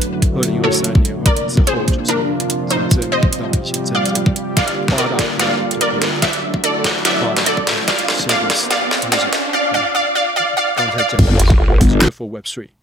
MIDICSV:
0, 0, Header, 1, 8, 480
1, 0, Start_track
1, 0, Tempo, 413793
1, 1458, Time_signature, 4, 2, 24, 8
1, 14017, End_track
2, 0, Start_track
2, 0, Title_t, "Synth pluck"
2, 0, Program_c, 0, 84
2, 0, Note_on_c, 0, 62, 76
2, 0, Note_on_c, 0, 71, 96
2, 647, Note_off_c, 0, 62, 0
2, 647, Note_off_c, 0, 71, 0
2, 738, Note_on_c, 0, 69, 77
2, 738, Note_on_c, 0, 73, 96
2, 1367, Note_off_c, 0, 69, 0
2, 1367, Note_off_c, 0, 73, 0
2, 1458, Note_on_c, 0, 70, 76
2, 1458, Note_on_c, 0, 74, 103
2, 1783, Note_off_c, 0, 70, 0
2, 1784, Note_off_c, 0, 74, 0
2, 1937, Note_on_c, 0, 68, 78
2, 1937, Note_on_c, 0, 72, 92
2, 2263, Note_off_c, 0, 68, 0
2, 2263, Note_off_c, 0, 72, 0
2, 2419, Note_on_c, 0, 62, 78
2, 2419, Note_on_c, 0, 70, 91
2, 3047, Note_off_c, 0, 62, 0
2, 3047, Note_off_c, 0, 70, 0
2, 3138, Note_on_c, 0, 63, 78
2, 3138, Note_on_c, 0, 72, 90
2, 3463, Note_off_c, 0, 63, 0
2, 3463, Note_off_c, 0, 72, 0
2, 3618, Note_on_c, 0, 72, 77
2, 3618, Note_on_c, 0, 75, 96
2, 4487, Note_off_c, 0, 72, 0
2, 4487, Note_off_c, 0, 75, 0
2, 4578, Note_on_c, 0, 74, 75
2, 4578, Note_on_c, 0, 77, 91
2, 5207, Note_off_c, 0, 74, 0
2, 5207, Note_off_c, 0, 77, 0
2, 5298, Note_on_c, 0, 74, 71
2, 5298, Note_on_c, 0, 77, 92
2, 5623, Note_off_c, 0, 74, 0
2, 5623, Note_off_c, 0, 77, 0
2, 5778, Note_on_c, 0, 70, 76
2, 5778, Note_on_c, 0, 74, 82
2, 6103, Note_off_c, 0, 70, 0
2, 6103, Note_off_c, 0, 74, 0
2, 6258, Note_on_c, 0, 77, 94
2, 6259, Note_on_c, 0, 74, 71
2, 6583, Note_off_c, 0, 77, 0
2, 6584, Note_off_c, 0, 74, 0
2, 6739, Note_on_c, 0, 70, 74
2, 6739, Note_on_c, 0, 74, 87
2, 7064, Note_off_c, 0, 70, 0
2, 7064, Note_off_c, 0, 74, 0
2, 7218, Note_on_c, 0, 74, 73
2, 7219, Note_on_c, 0, 76, 93
2, 7543, Note_off_c, 0, 74, 0
2, 7544, Note_off_c, 0, 76, 0
2, 7699, Note_on_c, 0, 69, 77
2, 7699, Note_on_c, 0, 74, 89
2, 8024, Note_off_c, 0, 69, 0
2, 8024, Note_off_c, 0, 74, 0
2, 8178, Note_on_c, 0, 76, 96
2, 8179, Note_on_c, 0, 74, 76
2, 8504, Note_off_c, 0, 74, 0
2, 8504, Note_off_c, 0, 76, 0
2, 8659, Note_on_c, 0, 69, 79
2, 8659, Note_on_c, 0, 74, 91
2, 8984, Note_off_c, 0, 69, 0
2, 8984, Note_off_c, 0, 74, 0
2, 9138, Note_on_c, 0, 74, 76
2, 9139, Note_on_c, 0, 77, 95
2, 9464, Note_off_c, 0, 74, 0
2, 9464, Note_off_c, 0, 77, 0
2, 9618, Note_on_c, 0, 74, 80
2, 9618, Note_on_c, 0, 77, 105
2, 9943, Note_off_c, 0, 74, 0
2, 9944, Note_off_c, 0, 77, 0
2, 10097, Note_on_c, 0, 74, 79
2, 10097, Note_on_c, 0, 77, 100
2, 10423, Note_off_c, 0, 74, 0
2, 10423, Note_off_c, 0, 77, 0
2, 10577, Note_on_c, 0, 77, 104
2, 10578, Note_on_c, 0, 74, 81
2, 10903, Note_off_c, 0, 74, 0
2, 10903, Note_off_c, 0, 77, 0
2, 11058, Note_on_c, 0, 74, 79
2, 11058, Note_on_c, 0, 77, 100
2, 11280, Note_off_c, 0, 74, 0
2, 11280, Note_off_c, 0, 77, 0
2, 11298, Note_on_c, 0, 74, 82
2, 11298, Note_on_c, 0, 77, 107
2, 11520, Note_off_c, 0, 74, 0
2, 11520, Note_off_c, 0, 77, 0
2, 11538, Note_on_c, 0, 74, 81
2, 11538, Note_on_c, 0, 77, 108
2, 11760, Note_off_c, 0, 74, 0
2, 11760, Note_off_c, 0, 77, 0
2, 11778, Note_on_c, 0, 74, 77
2, 11778, Note_on_c, 0, 77, 101
2, 12000, Note_off_c, 0, 74, 0
2, 12000, Note_off_c, 0, 77, 0
2, 12019, Note_on_c, 0, 74, 79
2, 12019, Note_on_c, 0, 77, 102
2, 12240, Note_off_c, 0, 74, 0
2, 12241, Note_off_c, 0, 77, 0
2, 12259, Note_on_c, 0, 74, 81
2, 12259, Note_on_c, 0, 77, 102
2, 12480, Note_off_c, 0, 74, 0
2, 12480, Note_off_c, 0, 77, 0
2, 12499, Note_on_c, 0, 74, 86
2, 12499, Note_on_c, 0, 77, 110
2, 12720, Note_off_c, 0, 77, 0
2, 12721, Note_off_c, 0, 74, 0
2, 12739, Note_on_c, 0, 74, 80
2, 12739, Note_on_c, 0, 77, 102
2, 12960, Note_off_c, 0, 74, 0
2, 12961, Note_off_c, 0, 77, 0
2, 14017, End_track
3, 0, Start_track
3, 0, Title_t, "Supersaw synth"
3, 0, Program_c, 1, 81
3, 0, Note_on_c, 1, 42, 85
3, 0, Note_on_c, 1, 50, 77
3, 0, Note_on_c, 1, 54, 79
3, 0, Note_on_c, 1, 57, 80
3, 0, Note_on_c, 1, 64, 80
3, 0, Note_on_c, 1, 66, 95
3, 1439, Note_off_c, 1, 42, 0
3, 1439, Note_off_c, 1, 50, 0
3, 1439, Note_off_c, 1, 54, 0
3, 1439, Note_off_c, 1, 57, 0
3, 1439, Note_off_c, 1, 64, 0
3, 1439, Note_off_c, 1, 66, 0
3, 1459, Note_on_c, 1, 48, 87
3, 1459, Note_on_c, 1, 53, 78
3, 1459, Note_on_c, 1, 58, 78
3, 1459, Note_on_c, 1, 62, 79
3, 1459, Note_on_c, 1, 65, 93
3, 3360, Note_off_c, 1, 58, 0
3, 3360, Note_off_c, 1, 62, 0
3, 3379, Note_on_c, 1, 55, 80
3, 3379, Note_on_c, 1, 67, 98
3, 5260, Note_off_c, 1, 48, 0
3, 5260, Note_off_c, 1, 53, 0
3, 5260, Note_off_c, 1, 65, 0
3, 5298, Note_on_c, 1, 50, 90
3, 5298, Note_on_c, 1, 58, 80
3, 5298, Note_on_c, 1, 65, 78
3, 7180, Note_off_c, 1, 55, 0
3, 7180, Note_off_c, 1, 67, 0
3, 7199, Note_off_c, 1, 58, 0
3, 7199, Note_off_c, 1, 65, 0
3, 7219, Note_on_c, 1, 42, 89
3, 7219, Note_on_c, 1, 54, 76
3, 7219, Note_on_c, 1, 66, 95
3, 7220, Note_on_c, 1, 57, 76
3, 7220, Note_on_c, 1, 64, 79
3, 9100, Note_off_c, 1, 50, 0
3, 9120, Note_off_c, 1, 42, 0
3, 9120, Note_off_c, 1, 54, 0
3, 9120, Note_off_c, 1, 57, 0
3, 9120, Note_off_c, 1, 64, 0
3, 9120, Note_off_c, 1, 66, 0
3, 9138, Note_on_c, 1, 65, 98
3, 9139, Note_on_c, 1, 48, 85
3, 9139, Note_on_c, 1, 53, 80
3, 9139, Note_on_c, 1, 58, 80
3, 9139, Note_on_c, 1, 62, 82
3, 11039, Note_off_c, 1, 48, 0
3, 11039, Note_off_c, 1, 53, 0
3, 11039, Note_off_c, 1, 62, 0
3, 11039, Note_off_c, 1, 65, 0
3, 11040, Note_off_c, 1, 58, 0
3, 12978, Note_on_c, 1, 50, 88
3, 12978, Note_on_c, 1, 55, 80
3, 12979, Note_on_c, 1, 58, 80
3, 12979, Note_on_c, 1, 67, 80
3, 12979, Note_on_c, 1, 70, 95
3, 14017, Note_off_c, 1, 50, 0
3, 14017, Note_off_c, 1, 55, 0
3, 14017, Note_off_c, 1, 58, 0
3, 14017, Note_off_c, 1, 67, 0
3, 14017, Note_off_c, 1, 70, 0
3, 14017, End_track
4, 0, Start_track
4, 0, Title_t, "Wobble bass"
4, 0, Program_c, 2, 39
4, 12978, Note_on_c, 2, 31, 94
4, 13200, Note_off_c, 2, 31, 0
4, 13698, Note_on_c, 2, 31, 97
4, 14017, Note_off_c, 2, 31, 0
4, 14017, End_track
5, 0, Start_track
5, 0, Title_t, "Wobble bass"
5, 0, Program_c, 3, 39
5, 13218, Note_on_c, 3, 31, 101
5, 13680, Note_off_c, 3, 31, 0
5, 14017, End_track
6, 0, Start_track
6, 0, Title_t, "Riser"
6, 0, Program_c, 4, 103
6, 5298, Note_on_c, 4, 60, 81
6, 11058, Note_off_c, 4, 60, 0
6, 14017, End_track
7, 0, Start_track
7, 0, Title_t, "Sub drop"
7, 0, Program_c, 5, 103
7, 12978, Note_on_c, 5, 60, 78
7, 14017, Note_off_c, 5, 60, 0
7, 14017, End_track
8, 0, Start_track
8, 0, Title_t, "Drums"
8, 18, Note_on_c, 9, 42, 75
8, 134, Note_off_c, 9, 42, 0
8, 258, Note_on_c, 9, 36, 63
8, 258, Note_on_c, 9, 42, 52
8, 374, Note_off_c, 9, 36, 0
8, 374, Note_off_c, 9, 42, 0
8, 498, Note_on_c, 9, 42, 81
8, 614, Note_off_c, 9, 42, 0
8, 864, Note_on_c, 9, 42, 55
8, 978, Note_off_c, 9, 42, 0
8, 978, Note_on_c, 9, 42, 81
8, 1094, Note_off_c, 9, 42, 0
8, 1103, Note_on_c, 9, 36, 112
8, 1217, Note_on_c, 9, 42, 51
8, 1219, Note_off_c, 9, 36, 0
8, 1333, Note_off_c, 9, 42, 0
8, 1458, Note_on_c, 9, 36, 117
8, 1458, Note_on_c, 9, 42, 77
8, 1574, Note_off_c, 9, 36, 0
8, 1574, Note_off_c, 9, 42, 0
8, 1583, Note_on_c, 9, 42, 51
8, 1699, Note_off_c, 9, 42, 0
8, 1824, Note_on_c, 9, 36, 111
8, 1938, Note_on_c, 9, 42, 75
8, 1940, Note_off_c, 9, 36, 0
8, 2054, Note_off_c, 9, 42, 0
8, 2178, Note_on_c, 9, 36, 64
8, 2178, Note_on_c, 9, 42, 51
8, 2294, Note_off_c, 9, 36, 0
8, 2294, Note_off_c, 9, 42, 0
8, 2418, Note_on_c, 9, 42, 77
8, 2534, Note_off_c, 9, 42, 0
8, 2784, Note_on_c, 9, 42, 52
8, 2898, Note_off_c, 9, 42, 0
8, 2898, Note_on_c, 9, 42, 77
8, 3014, Note_off_c, 9, 42, 0
8, 3138, Note_on_c, 9, 42, 50
8, 3254, Note_off_c, 9, 42, 0
8, 3378, Note_on_c, 9, 36, 121
8, 3378, Note_on_c, 9, 42, 76
8, 3494, Note_off_c, 9, 36, 0
8, 3494, Note_off_c, 9, 42, 0
8, 3504, Note_on_c, 9, 42, 48
8, 3620, Note_off_c, 9, 42, 0
8, 3744, Note_on_c, 9, 36, 112
8, 3858, Note_on_c, 9, 42, 74
8, 3860, Note_off_c, 9, 36, 0
8, 3974, Note_off_c, 9, 42, 0
8, 4098, Note_on_c, 9, 36, 63
8, 4098, Note_on_c, 9, 42, 49
8, 4214, Note_off_c, 9, 36, 0
8, 4214, Note_off_c, 9, 42, 0
8, 4338, Note_on_c, 9, 42, 78
8, 4454, Note_off_c, 9, 42, 0
8, 4704, Note_on_c, 9, 42, 51
8, 4818, Note_off_c, 9, 42, 0
8, 4818, Note_on_c, 9, 42, 75
8, 4934, Note_off_c, 9, 42, 0
8, 4944, Note_on_c, 9, 36, 115
8, 5058, Note_on_c, 9, 42, 50
8, 5060, Note_off_c, 9, 36, 0
8, 5174, Note_off_c, 9, 42, 0
8, 5298, Note_on_c, 9, 36, 116
8, 5299, Note_on_c, 9, 38, 50
8, 5299, Note_on_c, 9, 42, 75
8, 5414, Note_off_c, 9, 36, 0
8, 5415, Note_off_c, 9, 38, 0
8, 5415, Note_off_c, 9, 42, 0
8, 5424, Note_on_c, 9, 42, 48
8, 5540, Note_off_c, 9, 42, 0
8, 5664, Note_on_c, 9, 36, 103
8, 5664, Note_on_c, 9, 38, 43
8, 5778, Note_on_c, 9, 42, 73
8, 5780, Note_off_c, 9, 36, 0
8, 5780, Note_off_c, 9, 38, 0
8, 5894, Note_off_c, 9, 42, 0
8, 6018, Note_on_c, 9, 36, 63
8, 6018, Note_on_c, 9, 38, 50
8, 6018, Note_on_c, 9, 42, 50
8, 6134, Note_off_c, 9, 36, 0
8, 6134, Note_off_c, 9, 38, 0
8, 6134, Note_off_c, 9, 42, 0
8, 6258, Note_on_c, 9, 38, 55
8, 6258, Note_on_c, 9, 42, 81
8, 6374, Note_off_c, 9, 38, 0
8, 6374, Note_off_c, 9, 42, 0
8, 6624, Note_on_c, 9, 42, 51
8, 6739, Note_off_c, 9, 42, 0
8, 6739, Note_on_c, 9, 42, 76
8, 6855, Note_off_c, 9, 42, 0
8, 6979, Note_on_c, 9, 38, 57
8, 6979, Note_on_c, 9, 42, 49
8, 7095, Note_off_c, 9, 38, 0
8, 7095, Note_off_c, 9, 42, 0
8, 7218, Note_on_c, 9, 36, 116
8, 7219, Note_on_c, 9, 38, 60
8, 7219, Note_on_c, 9, 42, 80
8, 7334, Note_off_c, 9, 36, 0
8, 7335, Note_off_c, 9, 38, 0
8, 7335, Note_off_c, 9, 42, 0
8, 7345, Note_on_c, 9, 42, 49
8, 7461, Note_off_c, 9, 42, 0
8, 7584, Note_on_c, 9, 36, 106
8, 7699, Note_on_c, 9, 42, 77
8, 7700, Note_off_c, 9, 36, 0
8, 7815, Note_off_c, 9, 42, 0
8, 7938, Note_on_c, 9, 36, 59
8, 7938, Note_on_c, 9, 38, 65
8, 7938, Note_on_c, 9, 42, 50
8, 8054, Note_off_c, 9, 36, 0
8, 8054, Note_off_c, 9, 38, 0
8, 8054, Note_off_c, 9, 42, 0
8, 8178, Note_on_c, 9, 38, 68
8, 8178, Note_on_c, 9, 42, 82
8, 8294, Note_off_c, 9, 38, 0
8, 8294, Note_off_c, 9, 42, 0
8, 8544, Note_on_c, 9, 38, 62
8, 8544, Note_on_c, 9, 42, 53
8, 8658, Note_off_c, 9, 42, 0
8, 8658, Note_on_c, 9, 42, 78
8, 8660, Note_off_c, 9, 38, 0
8, 8774, Note_off_c, 9, 42, 0
8, 8784, Note_on_c, 9, 36, 101
8, 8898, Note_on_c, 9, 38, 70
8, 8898, Note_on_c, 9, 42, 51
8, 8900, Note_off_c, 9, 36, 0
8, 9014, Note_off_c, 9, 38, 0
8, 9014, Note_off_c, 9, 42, 0
8, 9138, Note_on_c, 9, 36, 114
8, 9138, Note_on_c, 9, 38, 74
8, 9138, Note_on_c, 9, 42, 83
8, 9254, Note_off_c, 9, 36, 0
8, 9254, Note_off_c, 9, 38, 0
8, 9254, Note_off_c, 9, 42, 0
8, 9264, Note_on_c, 9, 42, 55
8, 9378, Note_on_c, 9, 38, 79
8, 9380, Note_off_c, 9, 42, 0
8, 9494, Note_off_c, 9, 38, 0
8, 9504, Note_on_c, 9, 36, 105
8, 9618, Note_on_c, 9, 38, 77
8, 9618, Note_on_c, 9, 42, 85
8, 9620, Note_off_c, 9, 36, 0
8, 9734, Note_off_c, 9, 38, 0
8, 9734, Note_off_c, 9, 42, 0
8, 9858, Note_on_c, 9, 36, 59
8, 9859, Note_on_c, 9, 38, 79
8, 9859, Note_on_c, 9, 42, 54
8, 9974, Note_off_c, 9, 36, 0
8, 9975, Note_off_c, 9, 38, 0
8, 9975, Note_off_c, 9, 42, 0
8, 10099, Note_on_c, 9, 38, 83
8, 10099, Note_on_c, 9, 42, 83
8, 10215, Note_off_c, 9, 38, 0
8, 10215, Note_off_c, 9, 42, 0
8, 10339, Note_on_c, 9, 38, 82
8, 10455, Note_off_c, 9, 38, 0
8, 10465, Note_on_c, 9, 42, 54
8, 10579, Note_off_c, 9, 42, 0
8, 10579, Note_on_c, 9, 38, 89
8, 10579, Note_on_c, 9, 42, 84
8, 10695, Note_off_c, 9, 38, 0
8, 10695, Note_off_c, 9, 42, 0
8, 10819, Note_on_c, 9, 38, 88
8, 10819, Note_on_c, 9, 42, 56
8, 10935, Note_off_c, 9, 38, 0
8, 10935, Note_off_c, 9, 42, 0
8, 12498, Note_on_c, 9, 48, 61
8, 12614, Note_off_c, 9, 48, 0
8, 12624, Note_on_c, 9, 48, 61
8, 12740, Note_off_c, 9, 48, 0
8, 12864, Note_on_c, 9, 45, 82
8, 12978, Note_on_c, 9, 36, 123
8, 12978, Note_on_c, 9, 49, 102
8, 12980, Note_off_c, 9, 45, 0
8, 13094, Note_off_c, 9, 36, 0
8, 13094, Note_off_c, 9, 49, 0
8, 13218, Note_on_c, 9, 42, 84
8, 13334, Note_off_c, 9, 42, 0
8, 13344, Note_on_c, 9, 36, 109
8, 13460, Note_off_c, 9, 36, 0
8, 13698, Note_on_c, 9, 36, 62
8, 13698, Note_on_c, 9, 46, 59
8, 13814, Note_off_c, 9, 36, 0
8, 13814, Note_off_c, 9, 46, 0
8, 13938, Note_on_c, 9, 38, 123
8, 13938, Note_on_c, 9, 39, 102
8, 14017, Note_off_c, 9, 38, 0
8, 14017, Note_off_c, 9, 39, 0
8, 14017, End_track
0, 0, End_of_file